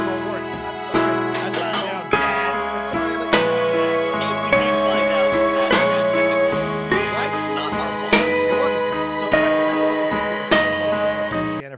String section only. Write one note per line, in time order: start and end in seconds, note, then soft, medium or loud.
0.00 2.11 G#4 medium
0.00 2.11 E5 medium
0.00 2.11 F#5 medium
0.00 2.11 B5 medium
2.13 11.60 G#4 medium
2.13 6.89 C#5 medium
2.13 6.88 E5 medium
2.13 6.88 C#6 medium
6.92 11.60 B4 medium
6.92 9.29 D#5 medium
6.92 11.60 B5 medium
9.33 11.60 C#5 medium